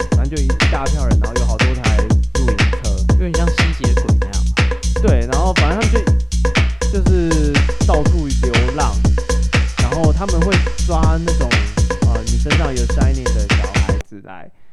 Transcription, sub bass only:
0.37 A#1
0.86 A#1
0.99 A#1
1.36 A#1
1.86 A#1
2.35 A#1
2.85 A#1
2.98 A#1
3.34 A#1
3.84 A#1
4.34 A#1
4.83 A#1
4.96 A#1
5.33 A#1
5.82 A#1
6.32 A#1
6.82 A#1
6.95 A#1
7.31 A#1
7.81 A#1
8.30 A#1
8.80 A#1
8.93 A#1
9.29 A#1
9.79 A#1
10.29 A#1
10.78 A#1
10.91 A#1
11.28 A#1
11.77 A#1
12.27 A#1
12.77 A#1
12.90 A#1
13.26 A#1
13.76 A#1

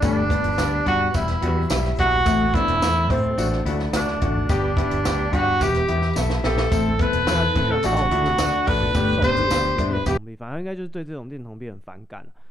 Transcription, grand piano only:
0.02 G3 B3 D4
0.30 G3 B3 D4
0.58 G3 B3 D4
0.87 G3 B3 D4
1.15 G3 B3 E4
1.43 G3 B3 F#4
1.71 G3 B3 E4
1.99 G3 B3 E4
2.26 A3 C4 E4
2.55 A3 C4 D4
2.82 A3 C4 E4
3.10 A3 C4 E4
3.38 A3 D4 F#4
3.66 A3 D4 F#4
3.94 A3 D4 F#4
4.22 A3 D4 F#4
4.49 B3 D4 G4
4.78 B3 D4 G4
5.06 B3 D4 G4
5.33 B3 D4 G4
5.61 B3 E4 G4
5.89 B3 E4 G4
6.16 B3 E4 A4
6.44 B3 E4 G4
6.71 C4 E4 A4
7.00 C4 E4 A4
7.28 C4 E4 A4
7.56 C4 E4 A4
7.84 A3 D4 F#4
8.11 A3 D4 F#4
8.39 A3 D4 F#4
8.67 A3 D4 A4
8.95 B3 D4 G4
9.23 B3 D4 G4
9.51 B3 D4 G4
9.78 B3 D4 E4
10.06 B3 E4 G4

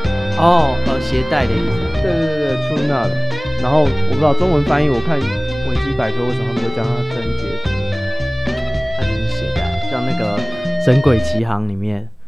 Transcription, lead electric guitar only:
0.06 C5
1.41 A#4
1.95 D#5
2.77 D5
3.32 C5
3.86 A#4
4.13 A4
4.67 G4
5.22 C5
5.76 G4
6.57 A4
7.11 A#4
7.66 C5
7.92 D5
8.47 E5
9.02 C5
9.56 F5
10.38 D#5
10.92 D#5

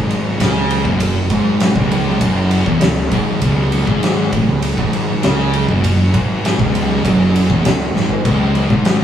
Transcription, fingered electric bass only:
Already playing: G#1
0.38 C#2
0.85 F#1
1.30 G#1
1.76 C#1
2.21 F#1
2.66 E1
2.82 C#1
3.12 G#1
3.42 C#1
3.87 G#1
4.33 A1
4.48 C#1
4.78 G#1
5.22 C#2
5.68 F#1
6.14 G#1
6.59 C#1
7.04 F#1
7.50 E1
7.64 C#1
7.94 G#1
8.25 C#1
8.70 G#1

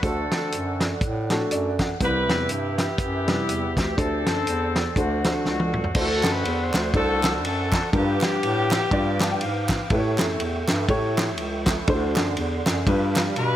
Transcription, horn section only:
0.03 C4 F#4 A4
2.02 E4 G4 B4
2.52 G4
2.79 B3 E4 G4
3.79 G4
3.98 C4 A4
4.76 A4
4.97 A3 C4 F#4
5.47 A3 C4 F#4
5.98 C4 F#4 A4
6.30 B4
6.64 C5
6.96 C4 F#4 A4
7.46 C4 F#4 A4
7.96 B3 D4 G4
13.38 D4 F4 B4

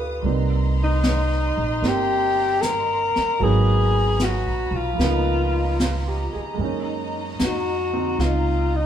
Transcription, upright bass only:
Already playing: D2
0.24 C2
1.57 A#1
1.82 G1
3.17 muted upright bass stroke
3.40 G#1
4.46 A#1
4.71 B1
4.98 C#2
6.35 muted upright bass stroke
6.58 F#2
7.40 F2
8.19 C#2

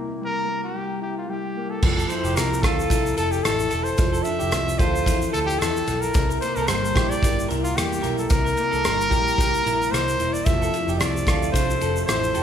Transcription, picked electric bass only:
1.83 F1
2.24 F1
2.37 C2
2.63 D2
2.90 C2
3.18 F1
3.45 A1
3.73 E1
3.99 F1
4.41 F1
4.53 C2
4.80 D2
5.06 E2
5.34 D2
5.61 E2
5.88 B1
6.15 C2
6.57 C2
6.69 G1
6.95 A#1
7.23 G1
7.50 C2
7.77 E2
8.04 B1
8.31 C2
8.74 C2
8.85 G1
9.11 A#1
9.38 C2
9.66 A#1
9.93 C2
10.20 E1
10.46 F1
10.88 F1
11.00 C2
11.27 D2
11.53 C2
11.82 F1
12.08 A1
12.36 E1

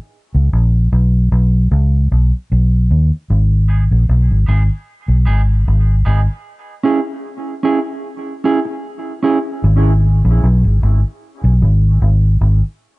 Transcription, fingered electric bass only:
0.35 C#2
0.53 A#1
0.92 B1
1.32 B1
1.71 C#2
2.12 B1
2.52 B1
2.91 D#2
3.30 G#1
3.91 A#1
4.09 B1
4.31 G#1
4.48 G#1
5.08 B1
5.28 G#1
5.68 G#1
6.06 G#1
9.64 G#1
10.25 A#1
10.44 B1
10.64 G#1
10.83 G#1
11.44 B1
11.62 G#1
12.02 G#1
12.41 G#1

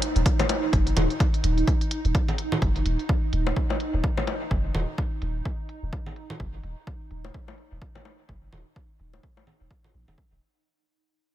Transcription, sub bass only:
0.16 D#1
0.73 F#1
0.97 D#1
1.44 D#1
2.05 D#1
2.62 F#1
2.86 D#1
3.33 D#1
3.94 D#1
4.51 F#1
4.75 D#1
5.22 D#1
5.83 D#1
6.40 F#1
6.63 D#1
7.11 D#1
7.72 D#1
8.29 F#1
8.52 D#1
9.00 D#1
9.61 D#1
9.94 A#1
10.08 D#1
10.32 D#1

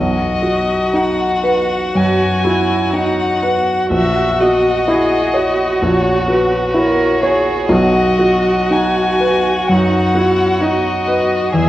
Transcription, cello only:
1.94 F#4
2.44 E4
2.92 D#4
3.43 F#4
4.89 G#4
5.36 F#4
6.78 A#4
7.24 G#4
7.71 F#4
9.71 D#4
10.17 E4
10.62 F#4
11.55 G#4

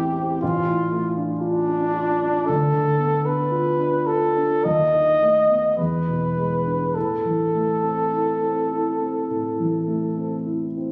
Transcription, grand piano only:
Already playing: A1 E2 A3 C4 E4
0.18 C4
0.43 A1
0.67 A2
0.92 A3
1.17 D4
1.41 F4
1.67 D4
1.94 F4
2.21 D4
2.49 D2
2.74 D3
2.99 B3
3.25 D4
3.51 F4
3.78 D4
4.07 F4
4.36 D4
4.65 D#2
4.94 D#3
5.22 A3
5.50 B3
5.78 E2
6.07 B2
6.37 G#3
6.66 D4
6.95 A2
7.25 E3
7.55 A3
7.83 C4
8.14 E4
8.42 C4
8.73 E4
9.01 C4
9.30 A2
9.60 E3
9.88 A3
10.18 C4
10.46 E4
10.77 C4

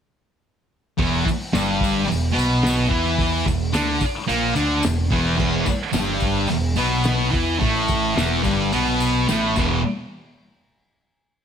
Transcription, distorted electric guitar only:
0.98 E2 E3
1.26 muted distorted electric guitar stroke
1.53 G2 G3
2.06 E2
2.33 B2 B3
2.89 E3 E4
3.46 E2
3.72 D3 D4
4.27 A#2 A#3
4.55 D3 D4
4.83 E2
5.11 E2 E3
5.37 E2 E3
5.67 muted distorted electric guitar stroke
5.93 G2 G3
6.49 E2
6.77 B2 B3
7.31 E3 E4
7.59 A2 A3
8.15 E2 E3
8.43 G2 G3
8.72 B2 B3
9.28 A2 A3
9.57 E2 B2 E3

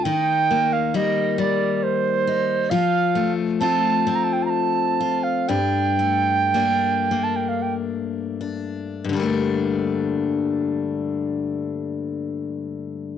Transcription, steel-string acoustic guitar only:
Already playing: A3 D4
0.05 D#3 D#4
0.51 A#3
0.94 G3 A#3 D#4
1.38 G3
2.27 D#4
2.71 F3 F4
3.15 A3
3.61 A3 C4 F4
4.07 C4
5.00 F4
5.49 G2 D4
5.99 A3
6.54 A3 A#3 D4
7.11 A#3
8.41 D4
9.04 G2
9.09 D3 G3
9.17 A3 A#3
9.23 D4

